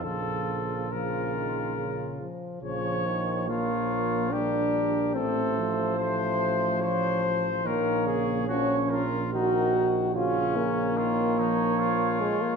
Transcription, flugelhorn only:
X:1
M:3/4
L:1/8
Q:1/4=72
K:Bbm
V:1 name="Flugelhorn"
F2 F3 z | d2 d2 B2 | c4 d c | d2 d B B z |
d2 d4 |]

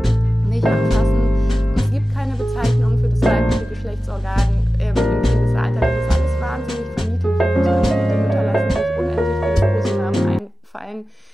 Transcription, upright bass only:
X:1
M:4/4
L:1/8
Q:"Swing" 1/4=69
K:Gdor
V:1 name="Upright bass" clef=bass
A,,,2 G,,,2 _A,,,2 B,,,2 | G,,,2 A,,,2 B,,,2 D,,2 | F,,2 _A,,2 _E,,2 G,,2 |]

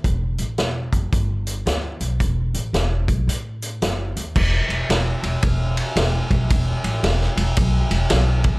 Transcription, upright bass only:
X:1
M:4/4
L:1/8
Q:"Swing" 1/4=112
K:Em
V:1 name="Upright bass" clef=bass
E,,, A,,, E,,, F,,, G,,,2 D,, B,,, | E,,, A,,, E,,, B,,, A,,2 F,,, ^D,, | E,,, E,,, E,,, E,,, E,,,2 E,,, B,,, | E,,, A,,, E,,, E,,, B,,, E,,, B,,,2 |]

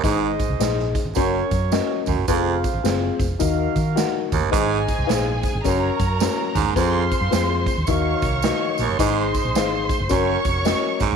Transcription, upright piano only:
X:1
M:4/4
L:1/8
Q:"Swing" 1/4=107
K:Abmix
V:1 name="Upright piano"
[EAce] z [EAce] z [DGBd] z [DGBe] z | [CFAc] z [CFAc] z [EGBe] z [EGBg] z | [EAce] z [EAcf] z [DGBd] z [DGBd] z | [CFAc] z [CFAc] z [EGBe] z [EGBe] z |
[EAce] z [EAcf] z [DGBd] z [DGBe] z |]
V:2 name="Upright piano" clef=bass
A,,3 z4 z | z4 E,3 z | A,,3 z4 z | z4 E,3 z |
A,,3 z4 z |]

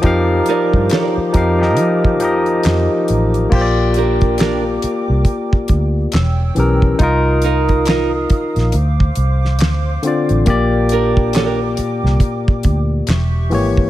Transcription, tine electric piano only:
X:1
M:4/4
L:1/16
Q:"Swing 16ths" 1/4=69
K:Bb
V:1 name="Tine electric piano"
[F,EGBf]4- [F,EGBf] z [F,EGBf] [F,EGBe]2 z [F,EGBe]4- [F,EGBe] z | [B,FGcd]6 z8 [=E,^CGB]2 | [EFB]6 z8 [D,CFd]2 | [B,,B,Gd]6 z8 [=E,B,G^c]2 |]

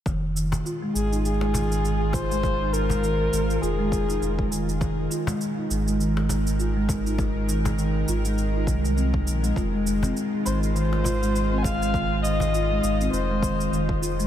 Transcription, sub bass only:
X:1
M:4/4
L:1/8
Q:"Swing 16ths" 1/4=101
K:Fm
V:1 name="Sub bass" clef=bass
F,,,2 z A,,,4- A,,,- | A,,,3 A,,, F,,,2 F,,,2- | F,,, z2 A,,,4- A,,,- | A,,,3 A,,,2 C,,2 B,,, |
F,,,2 z A,,,4- A,,,- | A,,,3 A,,, F,,,2 F,,,2 |]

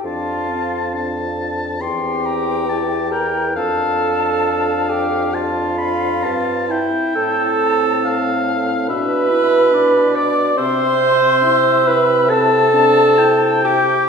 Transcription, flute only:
X:1
M:4/4
L:1/8
Q:1/4=68
K:Flyd
V:1 name="Flute"
f3 z g3 _b | a3 g f3 e | [K:C] a3 z b3 d' | c'3 b a3 g |]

